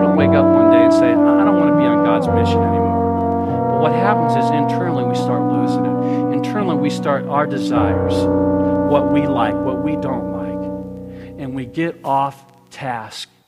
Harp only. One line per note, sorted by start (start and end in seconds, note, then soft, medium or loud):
0.00 0.22 F#2 medium
0.00 1.42 F#3 soft
0.00 1.17 G3 soft
0.00 0.21 A#3 soft
0.00 0.21 E4 soft
0.18 2.30 G2 soft
0.42 0.90 D4 soft
0.66 1.09 E4 soft
0.91 2.30 D4 soft
1.17 1.97 B3 soft
1.44 4.83 F#3 soft
1.71 2.17 E3 soft
1.98 2.30 B3 soft
2.26 3.53 F#2 soft
2.54 3.15 E4 soft
2.85 3.38 F#4 soft
3.17 3.53 E4 soft
3.49 7.39 B2 soft
3.82 4.49 B3 soft
4.16 4.73 C#4 soft
4.51 6.21 B3 soft
4.84 6.58 F#3 soft
5.18 5.85 D4 soft
5.52 6.11 C#4 soft
5.86 7.35 D4 soft
6.23 6.97 B3 soft
6.59 7.74 F#3 soft
6.98 7.75 B3 soft
7.36 7.75 D4 soft
7.75 11.65 B1 soft
7.75 11.65 F#2 soft
7.75 11.44 F#3 soft
7.75 10.87 B3 soft
7.75 10.85 D4 soft
7.75 10.85 F#4 soft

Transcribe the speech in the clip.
don't wake up one day and say, I don't want to be on God's mission anymore. But what happens is internally we start losing it. Internally we start our desires, what we like, what we don't like. And we get off task